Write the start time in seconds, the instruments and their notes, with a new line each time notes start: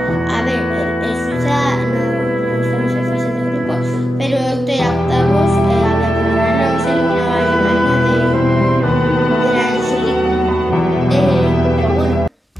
Already playing: french horn section A3, grand piano B3, clarinet D#4
0.08 grand piano E2, clarinet E4, french horn section E4, oboe F#4
0.39 grand piano B3
0.70 grand piano E4
1.01 grand piano B3
1.32 grand piano B2, french horn section G3, oboe E4
1.62 grand piano B3
1.91 grand piano C4
2.20 grand piano B3
2.49 grand piano B2
2.78 grand piano B3
3.08 grand piano E4
3.36 grand piano B3
3.64 grand piano B2
3.94 grand piano B3
4.23 grand piano C4
4.52 grand piano B3
4.79 grand piano E2, double bass section E2, french horn section G3 E4, cello section G3, viola section E4, clarinet G4, violin section E5 G5, flute G5
5.06 grand piano B2
5.31 grand piano G3
5.57 grand piano E4
5.82 cello section A3, grand piano G4, clarinet A4, flute A5
6.09 grand piano E4
6.34 grand piano E5
6.59 grand piano G5
6.84 french horn section G3 E4, cello section B3, clarinet B4, grand piano E5, flute B5
7.09 grand piano G4
7.35 grand piano E4
7.60 grand piano G3
7.84 grand piano B2
8.10 grand piano G3
8.33 grand piano B2, cello section C4, clarinet C5, flute C6
8.60 grand piano G3
8.83 double bass section D#2, grand piano D#2, french horn section A3 F#4, cello section B3, viola section B3, clarinet B4, violin section F#5 A5, flute B5
9.07 grand piano D#3
9.31 grand piano A3
9.55 grand piano F#4
9.77 cello section F#3, french horn section A3 F#4, clarinet F#4, grand piano B4, flute F#5
10.02 grand piano A4
10.26 grand piano F#5
10.49 grand piano B5
10.73 grand piano E2, double bass section E2, french horn section G3 E4, violin section E5 G5
10.96 grand piano B2
11.19 grand piano G3
11.43 grand piano E4
11.65 grand piano B4
11.90 grand piano G4
12.13 grand piano E5